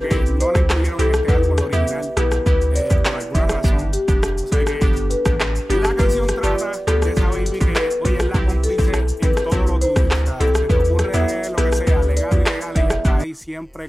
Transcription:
0.10 sub bass C2, synth pluck C4 E4 G4, kick, shaker
0.26 shaker
0.41 marimba C5, closed hi-hat, shaker
0.55 sub bass D2, synth pluck C4 E4 G4, kick, cross-stick, shaker
0.70 cross-stick, clap, shaker
0.85 shaker
0.99 sub bass C2, synth pluck C4 E4 G4, marimba A4, closed hi-hat, shaker
1.14 cross-stick, shaker
1.28 sub bass E2, synth pluck B3 E4 G4, marimba B4, kick, shaker
1.43 shaker
1.58 cross-stick, closed hi-hat, shaker
1.72 sub bass E2, synth pluck B3 E4 G4, marimba E5, shaker
1.88 shaker
2.02 shaker
2.17 sub bass B1, synth pluck B3 E4 G4, marimba B4, cross-stick, closed hi-hat, shaker
2.32 cross-stick, shaker
2.46 sub bass D2, synth pluck B3 E4 G4, marimba B4, kick, shaker
2.61 shaker
2.75 marimba D5, closed hi-hat, shaker
2.90 sub bass E2, synth pluck B3 E4 G4, kick, shaker
3.05 cross-stick, clap, shaker
3.20 shaker
3.34 sub bass F1, synth pluck B3 E4 G4, marimba E5, kick, closed hi-hat, shaker
3.49 cross-stick, shaker
3.64 sub bass G1, synth pluck B3 D4 G4, kick, shaker
3.79 shaker
3.93 marimba G4, closed hi-hat, shaker
4.08 sub bass F1, synth pluck B3 D4 G4, kick, shaker
4.23 cross-stick, shaker
4.38 shaker
4.52 synth pluck B3 D4 G4, marimba A4, kick, closed hi-hat, shaker
4.67 cross-stick, shaker
4.81 sub bass G1, synth pluck B3 D4 G4, kick, shaker
4.97 shaker
5.10 marimba B4, closed hi-hat, shaker
5.25 sub bass A1, synth pluck B3 D4 G4, kick, cross-stick, shaker
5.40 cross-stick, clap, shaker
5.56 shaker
5.70 sub bass G1, synth pluck B3 D4 G4, marimba G4, closed hi-hat, shaker
5.85 cross-stick, shaker
5.99 sub bass G1, synth pluck B3 F4 G4, marimba B4, kick, shaker
6.14 shaker
6.28 cross-stick, closed hi-hat, shaker
6.43 sub bass G1, synth pluck B3 F4 G4, marimba D5, shaker
6.58 shaker
6.73 shaker
6.87 sub bass D2, synth pluck B3 F4 G4, marimba A4, cross-stick, closed hi-hat, shaker
7.02 cross-stick, shaker
7.16 sub bass G1, synth pluck B3 F4 G4, kick, shaker
7.32 shaker
7.46 closed hi-hat, shaker
7.60 sub bass A1, synth pluck B3 F4 G4, kick, shaker
7.75 marimba B4, cross-stick, clap, shaker
7.91 shaker
8.05 sub bass B1, synth pluck B3 F4 G4, kick, closed hi-hat, shaker
8.20 cross-stick, shaker
8.34 sub bass C2, synth pluck C4 E4 G4, kick, shaker
8.49 shaker
8.64 marimba A4, closed hi-hat, shaker
8.78 sub bass B1, synth pluck C4 E4 G4, kick, shaker
8.94 cross-stick, shaker
9.08 shaker
9.23 synth pluck C4 E4 G4, marimba B4, kick, closed hi-hat, shaker
9.37 cross-stick, shaker
9.52 sub bass C2, synth pluck C4 E4 G4, kick, shaker
9.67 shaker
9.81 marimba C5, closed hi-hat, shaker
9.96 sub bass D2, synth pluck C4 E4 G4, kick, cross-stick, shaker
10.11 cross-stick, clap, shaker
10.26 shaker
10.40 sub bass C2, synth pluck C4 E4 G4, marimba A4, closed hi-hat, shaker
10.55 cross-stick, shaker
10.69 sub bass E2, synth pluck B3 E4 G4, marimba B4, kick, shaker
10.85 shaker
10.99 cross-stick, closed hi-hat, shaker
11.13 sub bass E2, synth pluck B3 E4 G4, marimba E5, shaker
11.29 shaker
11.44 shaker
11.58 sub bass B1, synth pluck B3 E4 G4, marimba B4, cross-stick, closed hi-hat, shaker
11.72 cross-stick, shaker
11.87 sub bass D2, synth pluck B3 E4 G4, marimba B4, kick, shaker
12.02 shaker
12.16 marimba D5, closed hi-hat, shaker
12.31 sub bass E2, synth pluck B3 E4 G4, kick, shaker
12.46 cross-stick, clap, shaker
12.61 shaker
12.75 sub bass F1, synth pluck B3 E4 G4, marimba E5, kick, closed hi-hat, shaker
12.90 cross-stick, shaker
13.05 sub bass G1, synth pluck B3 D4 G4, kick, shaker
13.20 shaker

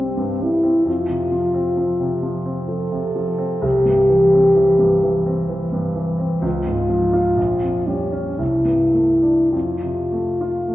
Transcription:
Already playing: grand piano C2 G2 G3 C4, french horn C4
0.17 grand piano G2
0.40 grand piano G3, french horn E4
0.63 grand piano C4
0.86 grand piano F2, french horn F4
1.09 grand piano C3
1.32 grand piano F3
1.54 grand piano C4
1.77 grand piano F3
2.00 grand piano C3
2.23 grand piano F3
2.46 grand piano C4
2.68 grand piano F3, french horn A4
2.92 grand piano C3
3.16 grand piano F3
3.38 grand piano C4
3.62 grand piano C2, french horn G4
3.85 grand piano G2
4.10 grand piano E3
4.33 grand piano C4
4.56 grand piano E3
4.79 grand piano G2
5.03 grand piano E3
5.26 grand piano C4
5.49 grand piano E3
5.72 grand piano G2
5.95 grand piano E3
6.18 grand piano C4
6.42 grand piano C#2, french horn F4
6.66 grand piano G#2
6.89 grand piano F3
7.13 grand piano F4
7.37 grand piano A#1
7.62 grand piano F2
7.87 grand piano G3, french horn C#4
8.12 grand piano C#4
8.39 grand piano C2, french horn E4
8.65 grand piano G2
8.93 grand piano A3
9.22 grand piano D4
9.52 grand piano F2, french horn F4
9.83 grand piano C3
10.12 grand piano A3
10.41 grand piano F4
10.68 grand piano A3

